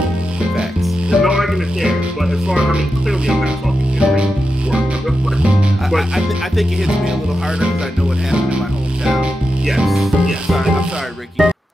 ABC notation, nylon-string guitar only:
X:1
M:4/4
L:1/8
Q:1/4=166
K:Fdor
V:1 name="Nylon-string guitar"
z2 [FAc] z3 [FAd] z | z2 [FAc] z3 [FAc] z | z2 [EGc] z3 [EGd] z | z2 [EGc] z3 [EGc] z |
z2 [FAc] z3 [FAe] z | z2 [FAc] z3 [FAc] z | z2 [EGc] z3 [EGc] z | [GAc] z [GAc] [GAc] z3 [GAc] |]